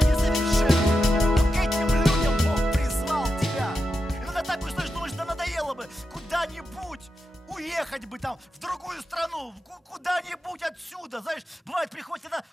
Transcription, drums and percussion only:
0.01 kick, closed hi-hat
0.18 closed hi-hat
0.35 closed hi-hat
0.53 closed hi-hat
0.69 snare, closed hi-hat
0.87 closed hi-hat
1.03 closed hi-hat
1.20 closed hi-hat
1.37 kick, closed hi-hat
1.54 closed hi-hat
1.72 closed hi-hat
1.89 closed hi-hat
2.06 snare, closed hi-hat
2.22 closed hi-hat
2.39 closed hi-hat
2.57 closed hi-hat
2.73 kick, closed hi-hat
2.90 closed hi-hat
3.07 closed hi-hat
3.25 closed hi-hat
3.42 snare, closed hi-hat
3.58 closed hi-hat
3.75 closed hi-hat
3.94 closed hi-hat
4.10 kick, closed hi-hat
4.27 closed hi-hat
4.45 closed hi-hat
4.61 closed hi-hat
4.78 snare, closed hi-hat
4.95 closed hi-hat
5.12 closed hi-hat
5.29 closed hi-hat
5.47 kick, closed hi-hat
5.64 closed hi-hat
5.81 closed hi-hat
5.99 closed hi-hat
6.14 snare, closed hi-hat
6.32 closed hi-hat
6.49 closed hi-hat
6.65 closed hi-hat
6.83 kick, closed hi-hat
7.00 closed hi-hat
7.17 closed hi-hat
7.34 closed hi-hat
7.51 snare, closed hi-hat
7.68 closed hi-hat
7.85 closed hi-hat
8.02 closed hi-hat
8.19 kick, closed hi-hat
8.36 closed hi-hat
8.53 closed hi-hat
8.70 closed hi-hat
8.87 snare, closed hi-hat
9.05 closed hi-hat
9.21 closed hi-hat
9.39 closed hi-hat
9.56 kick, closed hi-hat
9.72 closed hi-hat
9.89 closed hi-hat
10.07 closed hi-hat
10.24 snare, closed hi-hat
10.40 closed hi-hat
10.58 closed hi-hat
10.75 closed hi-hat

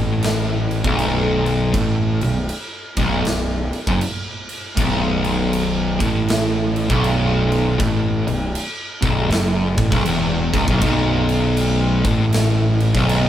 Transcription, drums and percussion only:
0.23 snare, crash
0.71 crash
0.84 kick
0.99 crash
1.46 crash
1.74 kick, crash
2.21 crash
2.49 crash
2.97 kick, crash
3.25 snare, crash
3.73 crash
3.87 kick
4.01 crash
4.49 crash
4.77 kick, crash
5.24 crash
5.53 crash
6.00 kick, crash
6.28 snare, crash
6.76 crash
6.90 kick
7.04 crash
7.52 crash
7.80 kick, crash
8.28 crash
8.55 crash
9.02 kick, crash
9.31 snare, crash
9.77 kick, crash
9.92 kick, snare
10.05 crash
10.53 kick, crash
10.68 kick
10.81 kick, crash
11.29 crash
11.57 crash
12.05 kick, crash
12.33 snare, crash
12.80 crash
12.95 kick, snare
13.09 crash

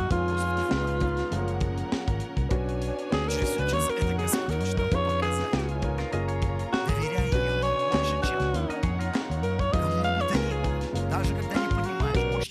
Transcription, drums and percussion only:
0.10 kick, closed hi-hat
0.28 closed hi-hat
0.40 closed hi-hat
0.57 snare, closed hi-hat
0.71 snare
0.87 closed hi-hat
1.00 kick, closed hi-hat
1.17 snare, closed hi-hat
1.32 closed hi-hat
1.48 closed hi-hat
1.60 kick, closed hi-hat
1.77 closed hi-hat
1.92 snare
2.08 kick, closed hi-hat
2.20 closed hi-hat
2.37 kick, closed hi-hat
2.50 kick, closed hi-hat
2.68 closed hi-hat
2.81 closed hi-hat
2.98 closed hi-hat
3.12 snare
3.28 closed hi-hat
3.42 kick, closed hi-hat
3.58 closed hi-hat
3.73 closed hi-hat
3.89 closed hi-hat
4.01 kick, closed hi-hat
4.19 closed hi-hat
4.33 snare
4.48 closed hi-hat
4.60 closed hi-hat
4.77 kick, closed hi-hat
4.91 kick, closed hi-hat
5.09 closed hi-hat
5.22 closed hi-hat
5.38 snare, closed hi-hat
5.53 snare
5.68 closed hi-hat
5.82 kick, closed hi-hat
5.98 snare, closed hi-hat
6.12 closed hi-hat
6.28 closed hi-hat
6.42 kick, closed hi-hat
6.59 closed hi-hat
6.74 snare
6.89 kick, closed hi-hat
7.01 closed hi-hat
7.18 kick, closed hi-hat
7.32 kick, closed hi-hat
7.49 closed hi-hat
7.62 closed hi-hat
7.79 closed hi-hat
7.93 snare, clap
8.09 closed hi-hat
8.23 kick, closed hi-hat
8.39 snare, closed hi-hat
8.54 closed hi-hat
8.70 closed hi-hat
8.82 kick, closed hi-hat
9.00 closed hi-hat
9.14 snare, clap
9.31 closed hi-hat
9.43 closed hi-hat
9.59 kick, closed hi-hat
9.73 kick, closed hi-hat
9.91 closed hi-hat
10.04 closed hi-hat
10.21 closed hi-hat
10.33 snare, clap
10.50 closed hi-hat
10.64 kick, closed hi-hat
10.81 snare, closed hi-hat
10.95 closed hi-hat
11.11 closed hi-hat
11.24 kick, closed hi-hat
11.42 closed hi-hat
11.55 snare, clap
11.71 kick, closed hi-hat
11.83 closed hi-hat
12.00 kick, closed hi-hat
12.15 kick, closed hi-hat
12.32 closed hi-hat

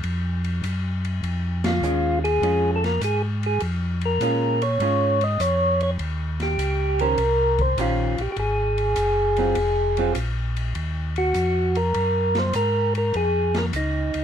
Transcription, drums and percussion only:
0.03 ride
0.44 ride
0.64 hi-hat pedal, ride
1.05 ride
1.24 ride
1.64 snare, ride
1.83 hi-hat pedal
2.25 ride
2.43 ride
2.84 snare, ride
3.01 hi-hat pedal, ride
3.43 ride
3.60 ride
4.01 ride
4.21 hi-hat pedal, ride
4.62 ride
4.80 ride
5.21 ride
5.40 hi-hat pedal, ride
5.81 ride
5.99 ride
6.40 snare, ride
6.59 hi-hat pedal, ride
6.99 ride
7.18 ride
7.58 kick, ride
7.78 hi-hat pedal, ride
8.18 ride
8.36 ride
8.78 ride
8.96 hi-hat pedal, ride
9.37 ride
9.55 ride
9.97 ride
10.15 hi-hat pedal, ride
10.56 ride
10.75 ride
11.16 ride
11.34 hi-hat pedal, ride
11.75 ride
11.94 ride
12.35 snare, ride
12.53 hi-hat pedal, ride
12.95 ride
13.14 ride
13.54 snare, ride
13.73 hi-hat pedal, ride
14.14 ride

